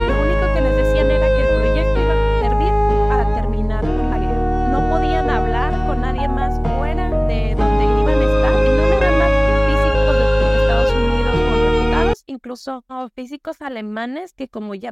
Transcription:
Already playing: A#3 F4 A#4
0.07 G#1 G#2 C#3 G#3 C#4 D#4 C#5
0.11 G#4
0.54 D#4 C5
1.01 G#3
1.49 G#1 D#4
1.95 G#3 C#4 D#4 G#4 A#4
2.42 G#1 G#4
2.89 G#3 C#4 D#4 G#4
3.36 F1
3.82 D#1 D#3 A#3 D#4 F#4
4.30 A#3
4.78 D#3
5.24 D#1 A#3
5.70 D#3 A#3 D#4 F#4
6.18 D#1 G#5
6.41 F#5
6.64 D#3 A#3 D#4 F#4 F5
7.11 F#1 D#5
7.57 G#1 G#2 C#3 G#3 C#4 D#4 G#4 G#5 D#6
7.61 G#4
8.06 D#4 C5
8.53 G#3
8.99 G#1 D#4 C#5
9.45 G#3 C#4 D#4 G#4 F6
9.92 G#1 C5
10.39 G#3 C#4 D#4 G#4
10.87 F1 A#4
11.33 D#1 D#3 A#3 D#4 F#4 A#4 F#5 D#6
11.81 A#3

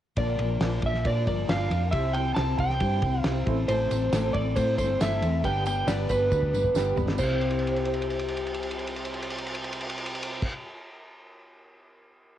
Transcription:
0.17 A#1 A#2 D3 F3 A#3 D4 F4 A#4 D5, kick, ride
0.39 A#1 F3 A#3 D4 A#4, ride
0.60 A#1 A#2 D3 F3 A#3 D4 F4 A#4 D5, snare, ride
0.82 A#1 F3 A#3 D4 A#4 E5, kick, ride
0.94 snare
1.05 A#2 F3 A#3 D4 F4 A#4 D5, kick, ride
1.26 G1 F3 A#3 D4 A#4 D5, kick, ride
1.47 G1 A#2 D3 F3 A#3 D4 F4 A#4 D5 F5, snare, ride
1.70 F2 F3 A#3 D4 A#4, ride
1.91 C2 C3 G3 C4 E4 G4 C5 E5, kick, ride
2.13 C4 E4 C5 G5, ride
2.34 C2 C3 G3 C4 E4 G4 C5 A5, snare, ride
2.58 C2 C4 E4 C5 G5, kick, ride
2.69 snare
2.80 G2 G3 C4 E4 G4 C5, kick, ride
3.02 C2 E4 C5, kick, ride
3.06 C4
3.20 F5
3.24 C2 C3 G3 C4 E4 G4 C5, snare, ride
3.46 A1 A3 C4 E4 A4 C5, kick, ride
3.68 A1 A2 E3 A3 C4 E4 A4 C5, ride, tambourine
3.91 A1 C4 E4 A4, ride, tambourine
3.95 A3
4.12 A1 A2 E3 A3 C4 E4 A4 C5, snare, ride, tambourine
4.33 A1 C4 E4 A4 D5, kick, ride
4.37 A3
4.56 A2 A3 C4 E4 A4 C5, kick, ride, tambourine
4.77 G1 A3 C4 E4 A4 C5, kick, ride, tambourine
5.00 G1 A2 E3 A3 C4 E4 A4 C5 E5, snare, ride, tambourine
5.22 E2 A3 C4 E4 A4, ride, tambourine
5.43 G1 G2 D3 G3 B3 D4 G4 B4 D5 G5, kick, ride, tambourine
5.65 G3 B3 D4 B4 G5, ride, tambourine
5.87 G1 G2 D3 G3 B3 D4 G4 B4 D5, snare, ride, tambourine
6.09 G1 G3 B3 D4 B4, kick, ride, tambourine
6.30 D2 G3 B3 D4 G4 B4, kick, tambourine
6.43 kick
6.53 G1 G3 B3 D4 B4, tambourine
6.65 kick
6.74 G1 G2 D3 G3 B3 D4 G4 B4 G5, snare, tambourine
6.96 G1 G3 B3 D4 B4 B5, floor tom, tambourine
7.09 snare
7.13 C3
7.18 C2 G3 C4 E4 G4 C5 E5 G5, kick, crash, tambourine
7.23 C4 C5
7.27 E4
7.32 G4
7.41 crash
7.51 ride
7.59 crash
7.67 ride
7.76 crash
7.85 ride
7.94 crash
8.02 ride
8.10 crash
8.19 ride
8.28 crash
8.37 ride
8.46 crash
8.54 ride
8.63 crash
8.71 ride
8.79 crash
8.87 ride
8.96 crash
9.05 ride
9.14 crash
9.22 ride
9.30 crash
9.38 ride
9.47 crash
9.55 ride
9.64 crash
9.73 ride
9.81 crash
9.90 ride
9.98 crash
10.06 ride
10.15 crash
10.23 ride
10.42 kick, crash

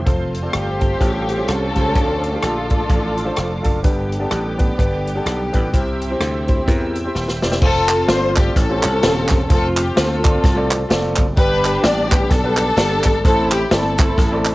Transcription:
0.05 F1 F3 A3 C4 F4 A4 C5 F5 C6, kick, closed hi-hat
0.35 closed hi-hat
0.42 C4 F4 A4 D5
0.53 G1 C4 G4, cross-stick, closed hi-hat
0.79 C4 F4 A4 C5, kick, closed hi-hat
0.99 A1 A2 C#3 G3 A3 C#4 F4 G4 A4 F5 G5 C#6, kick, cross-stick, closed hi-hat
1.29 closed hi-hat
1.37 C#4 F4 G4 C5
1.47 C2 C4 C#4 A4, cross-stick, closed hi-hat
1.75 C#2 C#4 F4 G4 C5, kick, cross-stick, closed hi-hat
1.94 D2 D3 F3 A3 D4 F4 A4 D6, kick, closed hi-hat
2.24 closed hi-hat
2.31 A3 D4 F4 G4
2.42 A#1 D4 F4 A4, cross-stick, closed hi-hat
2.69 A3 D4 F4 A4, kick, closed hi-hat
2.88 A1 A3 D4 F4 A4, kick, cross-stick, closed hi-hat
3.18 closed hi-hat
3.25 A3 D4 F4 C5
3.36 F1, cross-stick, closed hi-hat
3.62 F#1 A3 D4 F4 A4, kick, closed hi-hat
3.83 G1 G2 G3 B3 D4 G4 B4 G5, kick, closed hi-hat
4.12 closed hi-hat
4.19 B3 D4 G4 A4
4.31 A1, cross-stick, closed hi-hat
4.58 B3 D4 G4 B4, kick, closed hi-hat
4.77 G1 B3 D4 G4 B4, kick, closed hi-hat
5.07 closed hi-hat
5.15 B3 D4 G4 A4
5.26 B1, cross-stick, closed hi-hat
5.52 A1 B3 D4 G4 B4, kick, cross-stick, closed hi-hat
5.72 C2 C3 C4 E4 G4 C5 E5 G5 E6, kick, closed hi-hat
6.02 closed hi-hat
6.10 C4 E4 G4 C5
6.20 D2, cross-stick, closed hi-hat
6.47 C4 E4 G4 C5, kick, closed hi-hat
6.66 E2 C4 E4 G4 A#4, kick, cross-stick, closed hi-hat
6.95 closed hi-hat
7.04 C4 E4 G4 C5
7.15 D#1, snare
7.28 snare
7.42 E1 C4 E4 G4 D5, snare
7.52 snare
7.60 F1 A3 C4 F4 A4 C5, kick, crash
7.89 clap, closed hi-hat
8.06 G1 A3 C4 F4 A4 D5, snare, closed hi-hat
8.11 C5
8.35 A3 C4 F4 A4 D5, kick, clap, closed hi-hat
8.39 G4
8.55 A1 A2 C4 C#4, kick, snare, closed hi-hat
8.60 A4
8.69 C#4 F4 G4 A4 C5
8.83 C2, clap, closed hi-hat
9.02 D#1 C#3 F4 G4 A4 C5, snare, closed hi-hat
9.28 E1, kick, snare, clap, closed hi-hat
9.48 F1 A3 C4 F4 A4 C5, kick, closed hi-hat
9.53 F4 A4
9.77 G4, clap, closed hi-hat
9.95 D2 A3 C4 F4 A4 C5, snare, closed hi-hat
10.00 A4
10.23 A3 C4 F4 A4 D5, kick, clap, closed hi-hat
10.44 C2, kick, snare, closed hi-hat
10.55 A3 C4 F4 A4 D5
10.71 clap, closed hi-hat
10.89 F1 A3 C4 F4 A4 D5, snare, closed hi-hat
11.16 F#1, kick, clap, closed hi-hat
11.36 G1 G2 G3 B3 D4 G4 B4, kick, closed hi-hat
11.65 clap, closed hi-hat
11.83 A1 G3 B3 D4 G4 D5, snare, closed hi-hat
12.11 G3 B3 D4 G4 B4, kick, clap, closed hi-hat
12.30 B1 D4 A4, kick, snare, closed hi-hat
12.44 G3 B3 D4 G4 B4
12.57 clap, closed hi-hat
12.76 G1 G3 B3 D4 G4 A4, snare, closed hi-hat
13.04 G#1, kick, snare, clap, closed hi-hat
13.24 A1 A2 A3 C4 E4 A4 C5, kick, closed hi-hat
13.51 G4, clap, closed hi-hat
13.71 G1 A3 C4 E4 A4 D5, snare, closed hi-hat
13.98 A3 C4 E4 A4 C5, kick, clap, closed hi-hat
14.18 A1, kick, snare, closed hi-hat
14.32 A3 C4 E4 A4 D5
14.45 clap, closed hi-hat

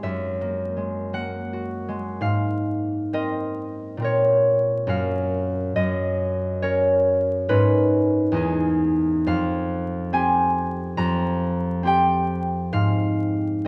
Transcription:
Already playing: G#3 F5 G#5
0.03 F#2 E5
0.41 A#3
0.77 G#3
1.13 A#3 F#5
1.53 F#4
1.88 G#3
2.21 G#2 F5
3.13 C4 A#4 D#5
3.97 A#2 C4
4.02 A#4 C#5
4.87 F#2 C#4 A#4 F5
5.76 F#2 D#5
6.62 C#4 A#4 C#5
7.49 G#2 C#4 A#4 B4
8.32 E2 D#4
8.37 G#4
9.26 F2 F5
10.13 C4 G4 G#5
10.97 F2 A#5
11.83 C4 G4
11.87 G5
12.73 G#2 F5

